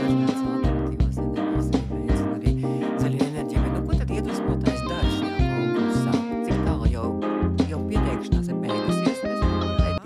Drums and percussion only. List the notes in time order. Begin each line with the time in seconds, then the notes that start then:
0.27 snare, closed hi-hat, tambourine
0.64 kick, closed hi-hat
1.00 kick, closed hi-hat
1.36 closed hi-hat
1.73 snare, closed hi-hat, tambourine
2.09 kick, snare, closed hi-hat
2.46 kick, closed hi-hat
2.83 closed hi-hat
3.19 snare, closed hi-hat, tambourine
3.56 kick, closed hi-hat
3.93 kick, closed hi-hat
4.29 closed hi-hat
4.66 snare, closed hi-hat, tambourine
5.02 kick, closed hi-hat
5.39 kick, closed hi-hat
5.76 closed hi-hat
6.12 snare, closed hi-hat, tambourine
6.50 snare
6.67 floor tom
6.85 kick, closed hi-hat
7.22 closed hi-hat
7.58 snare, closed hi-hat, tambourine
7.95 kick, closed hi-hat
8.32 kick, closed hi-hat
8.68 closed hi-hat
9.05 snare, closed hi-hat, tambourine
9.42 kick, closed hi-hat
9.78 kick, closed hi-hat